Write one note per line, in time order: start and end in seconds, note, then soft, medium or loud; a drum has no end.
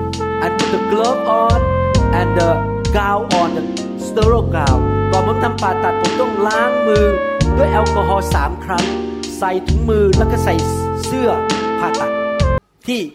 0.00 1.46 F1 medium
0.00 0.37 G3 medium
0.00 0.38 A3 medium
0.00 0.39 C4 medium
0.00 0.43 E4 medium
0.00 0.10 A4 medium
0.13 closed hi-hat medium
0.19 1.02 A4 medium
0.56 1.73 G3 medium
0.56 1.74 A3 medium
0.56 1.75 C4 medium
0.56 closed hi-hat medium
0.61 1.76 E4 medium
0.61 snare loud
1.00 1.09 C#5 medium
1.05 1.44 D5 loud
1.05 closed hi-hat medium
1.44 1.54 D5 medium
1.50 1.91 F1 medium
1.50 2.00 C5 medium
1.50 kick medium
1.50 closed hi-hat medium
1.93 4.18 G#1 loud
1.93 3.10 G3 medium
1.93 3.11 A#3 medium
1.93 kick loud
1.93 closed hi-hat medium
1.97 3.12 C4 medium
1.97 3.12 D#4 medium
1.97 2.99 A#4 medium
2.40 closed hi-hat medium
2.85 kick medium
2.85 closed hi-hat medium
3.29 4.46 G3 medium
3.29 4.47 A#3 medium
3.29 3.77 C4 medium
3.29 snare loud
3.29 closed hi-hat medium
3.35 3.39 E4 medium
3.42 3.82 F4 medium
3.77 3.99 G4 soft
3.77 3.99 D#5 medium
3.77 closed hi-hat medium
4.01 4.44 D#4 medium
4.01 4.44 C5 medium
4.22 4.64 F1 medium
4.22 kick medium
4.22 closed hi-hat soft
4.46 4.89 C4 medium
4.46 4.89 G#4 medium
4.66 6.96 G1 loud
4.66 5.82 A3 medium
4.66 5.83 B3 medium
4.66 5.84 D4 medium
4.66 kick loud
4.66 closed hi-hat medium
4.71 5.85 F#4 medium
4.71 5.57 A4 loud
5.13 closed hi-hat soft
5.58 6.47 A4 loud
5.58 closed hi-hat soft
6.02 7.18 A3 medium
6.02 7.20 B3 medium
6.02 7.20 D4 medium
6.02 closed hi-hat medium
6.06 7.21 E4 medium
6.06 snare loud
6.51 7.01 D5 loud
6.51 closed hi-hat medium
6.96 7.37 C#2 medium
6.96 kick medium
6.96 closed hi-hat soft
7.00 7.43 C#5 loud
7.39 9.64 D#2 medium
7.39 8.55 A#3 medium
7.39 8.56 D4 medium
7.39 8.57 F4 medium
7.39 kick loud
7.39 closed hi-hat medium
7.44 7.49 F#4 medium
7.44 8.40 A#4 medium
7.52 8.61 G4 medium
7.86 closed hi-hat soft
8.31 kick medium
8.31 closed hi-hat soft
8.74 9.91 A#3 medium
8.74 9.92 D4 medium
8.78 9.93 F4 medium
8.78 8.85 F#4 medium
8.78 snare loud
8.78 closed hi-hat medium
8.86 9.97 G4 medium
9.23 closed hi-hat medium
9.68 10.10 D#2 medium
9.68 kick medium
9.68 closed hi-hat soft
10.11 12.37 F1 loud
10.11 10.19 G3 medium
10.11 11.28 C4 medium
10.11 11.29 E4 medium
10.11 11.01 A4 medium
10.11 kick loud
10.11 closed hi-hat medium
10.17 11.31 A3 medium
10.17 11.30 G4 medium
10.59 closed hi-hat soft
11.03 11.99 A4 medium
11.03 closed hi-hat medium
11.48 12.58 A3 medium
11.48 12.58 C4 medium
11.48 snare loud
11.48 closed hi-hat medium
11.52 12.58 E4 medium
11.94 12.45 D5 loud
11.94 closed hi-hat medium
12.40 12.58 F1 medium
12.40 12.58 C5 loud
12.40 kick medium
12.40 closed hi-hat medium